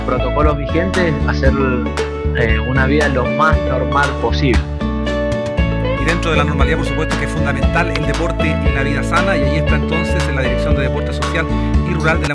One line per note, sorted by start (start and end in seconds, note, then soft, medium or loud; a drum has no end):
0.00 0.13 A1 medium
0.00 0.15 C#5 medium
0.00 0.19 F#5 loud
0.06 0.69 A3 soft
0.06 0.69 C#4 soft
0.06 0.70 E4 soft
0.06 0.72 A4 soft
0.17 0.65 A1 medium
0.17 1.18 E5 medium
0.43 kick medium
0.69 1.17 E1 medium
0.69 0.94 A3 soft
0.69 0.95 C#4 medium
0.69 0.96 E4 medium
0.69 0.97 A4 medium
0.69 0.94 C#5 medium
0.94 1.19 A3 medium
0.94 1.21 C#4 medium
0.94 1.22 E4 medium
0.94 1.22 A4 medium
0.94 clap loud
1.20 2.20 D2 medium
1.20 1.45 A3 medium
1.20 1.45 D4 medium
1.20 1.46 F#4 medium
1.20 1.46 A4 medium
1.45 1.86 D3 medium
1.45 1.86 A3 medium
1.45 1.86 D4 medium
1.45 1.86 F#4 medium
1.45 1.84 A4 medium
1.45 kick medium
1.60 1.71 B4 medium
1.85 2.13 D4 soft
1.85 2.12 F#4 soft
1.85 2.11 A4 soft
1.85 2.21 C#5 medium
1.98 2.46 A4 medium
1.98 clap medium
2.12 2.75 D4 soft
2.12 2.76 F#4 soft
2.12 2.78 A4 medium
2.24 2.72 D2 medium
2.49 3.22 C#5 medium
2.49 kick medium
2.75 3.23 D2 medium
2.75 2.98 A3 soft
2.75 3.00 D4 medium
2.75 3.01 F#4 medium
2.75 3.01 A4 medium
2.75 3.00 C#5 medium
3.00 3.25 A3 soft
3.00 3.26 D4 medium
3.00 3.27 F#4 soft
3.00 3.28 A4 medium
3.00 clap loud
3.25 3.52 A3 medium
3.25 3.53 D4 soft
3.25 3.53 F#4 medium
3.25 5.02 D5 medium
3.30 3.53 A4 medium
3.52 4.26 D2 medium
3.52 3.92 D3 medium
3.52 3.92 A3 medium
3.52 3.93 D4 medium
3.52 3.93 F#4 medium
3.52 3.92 A4 medium
3.52 kick medium
3.67 3.78 B4 medium
3.92 4.18 F#4 soft
3.92 4.17 A4 medium
3.92 4.27 C#6 medium
3.96 4.20 D4 soft
4.04 clap loud
4.18 4.80 D4 soft
4.18 4.82 F#4 soft
4.18 4.83 A4 medium
4.30 4.77 D2 medium
4.54 kick medium
4.54 clap medium
4.81 5.28 B1 medium
4.81 5.04 A3 medium
4.81 5.06 D4 medium
4.81 5.06 F#4 medium
4.81 5.08 A4 medium
4.81 5.05 D5 medium
5.05 5.30 A3 medium
5.05 5.32 D4 medium
5.05 5.33 F#4 medium
5.05 5.33 A4 medium
5.05 5.58 D5 medium
5.05 snare medium
5.32 5.57 A3 medium
5.32 5.58 D4 medium
5.32 5.59 F#4 medium
5.32 5.59 A4 medium
5.32 mid tom medium
5.46 floor tom medium
5.57 5.94 A1 medium
5.57 5.97 A2 medium
5.57 5.98 E3 medium
5.57 5.98 A3 medium
5.57 5.98 C#4 medium
5.57 5.97 E4 medium
5.57 5.96 A4 medium
5.57 5.83 C#5 medium
5.57 kick medium
5.72 5.83 A4 medium
5.85 6.43 C#5 medium
5.97 6.32 A1 medium
5.97 6.31 A3 soft
5.97 6.33 C#4 soft
5.97 6.33 E4 soft
5.97 6.34 A4 soft
5.97 6.22 C#5 medium
6.09 clap medium
6.32 6.59 E2 medium
6.32 6.73 A3 medium
6.32 6.74 C#4 medium
6.32 6.73 E4 medium
6.32 6.71 A4 medium
6.32 6.49 B4 medium
6.43 6.60 B4 medium
6.60 7.34 A1 medium
6.60 6.86 A4 medium
6.60 6.86 B4 medium
6.60 kick loud
6.73 7.08 A3 soft
6.73 7.10 C#4 soft
6.73 7.11 E4 medium
6.73 7.11 A4 medium
6.86 7.00 B4 medium
6.86 7.66 C#5 medium
7.09 7.35 A3 medium
7.09 7.37 C#4 soft
7.09 7.37 E4 medium
7.09 7.50 C#5 medium
7.09 clap loud
7.13 7.38 A4 medium
7.36 7.62 E1 medium
7.36 7.62 A3 medium
7.36 7.62 C#4 soft
7.36 7.63 E4 medium
7.36 7.63 A4 medium
7.61 8.00 A1 medium
7.61 8.02 A2 medium
7.61 8.03 E3 medium
7.61 8.03 A3 medium
7.61 8.03 C#4 medium
7.61 8.02 E4 medium
7.61 8.00 A4 medium
7.61 8.36 E5 loud
7.61 kick loud
7.77 7.89 A4 medium
8.01 8.38 A1 medium
8.01 8.38 A3 soft
8.01 8.39 C#4 soft
8.01 8.40 E4 soft
8.01 8.40 A4 medium
8.01 8.28 C#5 medium
8.15 clap loud
8.39 8.67 E2 medium
8.39 8.80 A3 medium
8.39 8.80 C#4 medium
8.39 8.80 E4 medium
8.39 8.78 A4 medium
8.39 8.54 B4 medium
8.39 8.67 E5 medium
8.66 9.39 A1 loud
8.66 8.91 A4 medium
8.66 9.16 C#5 medium
8.66 kick medium
8.79 9.16 A3 soft
8.79 9.17 C#4 medium
8.79 9.18 E4 medium
8.79 9.17 A4 medium
8.91 9.05 B4 medium
9.17 9.41 A3 soft
9.17 9.43 C#4 medium
9.17 9.44 E4 medium
9.17 9.65 D5 medium
9.17 9.55 C#6 medium
9.17 clap loud
9.21 9.45 A4 medium
9.42 10.04 D2 medium
9.42 9.68 A3 medium
9.42 9.69 D4 medium
9.42 9.68 F#4 medium
9.42 9.70 A4 medium
9.67 10.08 D3 medium
9.67 10.09 A3 medium
9.67 10.09 D4 medium
9.67 10.08 F#4 medium
9.67 10.06 A4 medium
9.67 9.74 C#5 medium
9.67 kick loud
9.83 9.94 A4 medium
9.93 10.44 C#5 medium
10.08 10.43 D2 medium
10.08 10.44 D4 soft
10.08 10.46 F#4 soft
10.08 10.45 A4 medium
10.08 10.33 C#5 medium
10.20 clap loud
10.44 10.70 A1 medium
10.44 10.85 A3 medium
10.44 10.86 D4 medium
10.44 10.85 F#4 medium
10.44 10.83 A4 medium
10.44 10.59 B4 medium
10.44 12.28 D5 medium
10.71 11.45 D2 loud
10.71 10.96 A4 medium
10.71 kick loud
10.84 11.22 D4 medium
10.84 11.23 F#4 medium
10.84 11.22 A4 medium
10.97 11.10 B4 medium
11.22 11.48 A3 medium
11.22 11.49 D4 medium
11.22 11.50 F#4 medium
11.22 11.50 A4 medium
11.22 11.60 C#6 medium
11.22 clap loud
11.49 11.73 A1 medium
11.49 11.73 A3 medium
11.49 11.74 D4 medium
11.49 11.74 F#4 medium
11.49 11.74 A4 medium
11.74 12.11 D2 loud
11.74 12.14 D3 loud
11.74 12.14 A3 medium
11.74 12.14 D4 medium
11.74 12.15 F#4 medium
11.74 12.13 A4 medium
11.74 kick loud
11.88 11.99 A4 medium
12.00 tambourine medium
12.14 12.28 D2 medium
12.14 12.28 D4 soft
12.14 12.28 F#4 soft
12.14 12.28 A4 medium
12.14 12.28 C#5 medium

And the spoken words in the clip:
protocolos vigentes, hacer eh, una vida lo más normal posible. Y dentro de la normalidad, por supuesto, que es fundamental el deporte y la vida sana, y ahí está entonces en la Dirección de Deporte Social y Rural de la